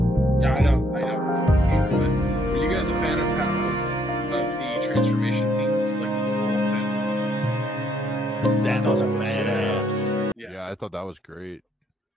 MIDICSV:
0, 0, Header, 1, 7, 480
1, 0, Start_track
1, 0, Tempo, 869565
1, 1051, Time_signature, 4, 2, 24, 8
1, 5696, End_track
2, 0, Start_track
2, 0, Title_t, "FM electric piano"
2, 0, Program_c, 0, 5
2, 0, Control_c, 0, 64, 127
2, 0, Note_on_c, 0, 53, 83
2, 0, Note_on_c, 0, 63, 75
2, 0, Note_on_c, 0, 67, 77
2, 0, Note_on_c, 0, 68, 82
2, 0, Note_on_c, 0, 70, 97
2, 0, Note_on_c, 0, 72, 97
2, 335, Note_on_c, 0, 82, 70
2, 459, Note_off_c, 0, 53, 0
2, 461, Note_off_c, 0, 63, 0
2, 463, Note_off_c, 0, 67, 0
2, 465, Note_off_c, 0, 68, 0
2, 467, Note_off_c, 0, 72, 0
2, 557, Note_off_c, 0, 82, 0
2, 576, Note_on_c, 0, 72, 62
2, 576, Note_on_c, 0, 79, 71
2, 580, Note_on_c, 0, 63, 52
2, 694, Note_off_c, 0, 79, 0
2, 697, Note_off_c, 0, 72, 0
2, 699, Note_off_c, 0, 63, 0
2, 708, Note_on_c, 0, 77, 75
2, 711, Note_on_c, 0, 68, 66
2, 808, Note_off_c, 0, 77, 0
2, 811, Note_off_c, 0, 68, 0
2, 818, Note_on_c, 0, 75, 75
2, 819, Note_off_c, 0, 75, 0
2, 819, Note_on_c, 0, 75, 73
2, 821, Note_on_c, 0, 67, 61
2, 939, Note_off_c, 0, 67, 0
2, 948, Note_on_c, 0, 72, 66
2, 951, Note_on_c, 0, 63, 57
2, 1038, Note_off_c, 0, 75, 0
2, 1050, Note_on_c, 0, 48, 88
2, 1053, Note_off_c, 0, 63, 0
2, 1053, Note_on_c, 0, 55, 82
2, 1057, Note_on_c, 0, 62, 81
2, 1058, Control_c, 0, 64, 0
2, 1059, Note_on_c, 0, 63, 81
2, 1061, Note_off_c, 0, 70, 0
2, 1062, Note_on_c, 0, 65, 78
2, 1066, Note_on_c, 0, 70, 102
2, 1158, Control_c, 0, 64, 127
2, 1173, Note_off_c, 0, 72, 0
2, 1661, Note_off_c, 0, 48, 0
2, 1663, Note_off_c, 0, 55, 0
2, 1665, Note_off_c, 0, 62, 0
2, 1666, Note_off_c, 0, 63, 0
2, 1667, Note_off_c, 0, 65, 0
2, 1669, Note_off_c, 0, 70, 0
2, 2255, Note_on_c, 0, 77, 70
2, 2376, Note_off_c, 0, 77, 0
2, 2386, Note_on_c, 0, 74, 79
2, 2389, Note_on_c, 0, 65, 66
2, 2611, Note_off_c, 0, 74, 0
2, 2613, Note_off_c, 0, 65, 0
2, 2626, Note_on_c, 0, 72, 69
2, 2630, Note_on_c, 0, 63, 63
2, 2729, Note_on_c, 0, 46, 100
2, 2733, Note_on_c, 0, 56, 89
2, 2734, Note_off_c, 0, 63, 0
2, 2737, Note_off_c, 0, 72, 0
2, 2737, Note_on_c, 0, 61, 90
2, 2740, Control_c, 0, 64, 0
2, 2740, Note_on_c, 0, 63, 82
2, 2743, Note_on_c, 0, 72, 107
2, 2836, Control_c, 0, 64, 127
2, 3502, Note_off_c, 0, 46, 0
2, 3504, Note_off_c, 0, 56, 0
2, 3506, Note_off_c, 0, 61, 0
2, 3508, Note_off_c, 0, 63, 0
2, 3509, Note_off_c, 0, 72, 0
2, 4649, Note_on_c, 0, 46, 92
2, 4652, Note_on_c, 0, 56, 80
2, 4656, Note_on_c, 0, 61, 87
2, 4660, Note_on_c, 0, 63, 82
2, 4663, Note_on_c, 0, 72, 102
2, 4807, Note_off_c, 0, 46, 0
2, 4809, Note_off_c, 0, 56, 0
2, 4811, Note_off_c, 0, 61, 0
2, 4813, Note_off_c, 0, 63, 0
2, 4815, Note_off_c, 0, 72, 0
2, 4886, Note_on_c, 0, 56, 88
2, 4890, Note_on_c, 0, 63, 86
2, 4892, Note_on_c, 0, 66, 83
2, 4896, Note_on_c, 0, 70, 83
2, 4899, Control_c, 0, 64, 0
2, 4900, Note_on_c, 0, 71, 84
2, 4902, Note_on_c, 0, 73, 103
2, 5001, Control_c, 0, 64, 127
2, 5499, Note_off_c, 0, 56, 0
2, 5501, Note_off_c, 0, 63, 0
2, 5502, Note_off_c, 0, 66, 0
2, 5504, Note_off_c, 0, 70, 0
2, 5506, Note_off_c, 0, 71, 0
2, 5507, Note_off_c, 0, 73, 0
2, 5696, End_track
3, 0, Start_track
3, 0, Title_t, "String section"
3, 0, Program_c, 1, 48
3, 0, Note_on_c, 1, 51, 76
3, 0, Note_on_c, 1, 56, 75
3, 0, Note_on_c, 1, 58, 75
3, 0, Note_on_c, 1, 79, 90
3, 1032, Note_off_c, 1, 51, 0
3, 1032, Note_off_c, 1, 79, 0
3, 1033, Note_off_c, 1, 56, 0
3, 1033, Note_off_c, 1, 58, 0
3, 1047, Note_on_c, 1, 51, 73
3, 1048, Note_on_c, 1, 36, 84
3, 1048, Note_on_c, 1, 65, 92
3, 1048, Note_on_c, 1, 74, 77
3, 1050, Note_on_c, 1, 58, 73
3, 2712, Note_off_c, 1, 51, 0
3, 2713, Note_off_c, 1, 36, 0
3, 2713, Note_off_c, 1, 65, 0
3, 2713, Note_off_c, 1, 74, 0
3, 2714, Note_off_c, 1, 58, 0
3, 2727, Note_on_c, 1, 56, 78
3, 2727, Note_on_c, 1, 63, 95
3, 2728, Note_on_c, 1, 49, 85
3, 2728, Note_on_c, 1, 72, 78
3, 4867, Note_off_c, 1, 56, 0
3, 4868, Note_off_c, 1, 63, 0
3, 4868, Note_off_c, 1, 72, 0
3, 4886, Note_on_c, 1, 66, 91
3, 4887, Note_on_c, 1, 44, 86
3, 4888, Note_on_c, 1, 59, 76
3, 5696, Note_off_c, 1, 44, 0
3, 5696, Note_off_c, 1, 49, 0
3, 5696, Note_off_c, 1, 59, 0
3, 5696, Note_off_c, 1, 66, 0
3, 5696, End_track
4, 0, Start_track
4, 0, Title_t, "Fingered electric bass"
4, 0, Program_c, 2, 33
4, 91, Note_on_c, 2, 36, 96
4, 276, Note_off_c, 2, 36, 0
4, 329, Note_on_c, 2, 34, 85
4, 430, Note_off_c, 2, 34, 0
4, 817, Note_on_c, 2, 31, 88
4, 999, Note_off_c, 2, 31, 0
4, 5696, End_track
5, 0, Start_track
5, 0, Title_t, "Impact"
5, 0, Program_c, 3, 103
5, 1051, Note_on_c, 3, 60, 91
5, 2971, Note_off_c, 3, 60, 0
5, 5696, End_track
6, 0, Start_track
6, 0, Title_t, "Swell"
6, 0, Program_c, 4, 103
6, 0, Note_on_c, 4, 60, 80
6, 1051, Note_off_c, 4, 60, 0
6, 5696, End_track
7, 0, Start_track
7, 0, Title_t, "Drums"
7, 11, Note_on_c, 9, 42, 78
7, 66, Note_off_c, 9, 42, 0
7, 86, Note_on_c, 9, 42, 70
7, 141, Note_off_c, 9, 42, 0
7, 324, Note_on_c, 9, 42, 64
7, 328, Note_on_c, 9, 36, 92
7, 380, Note_off_c, 9, 42, 0
7, 383, Note_off_c, 9, 36, 0
7, 567, Note_on_c, 9, 42, 60
7, 571, Note_on_c, 9, 39, 102
7, 622, Note_off_c, 9, 42, 0
7, 626, Note_off_c, 9, 39, 0
7, 815, Note_on_c, 9, 36, 95
7, 870, Note_off_c, 9, 36, 0
7, 5696, End_track
0, 0, End_of_file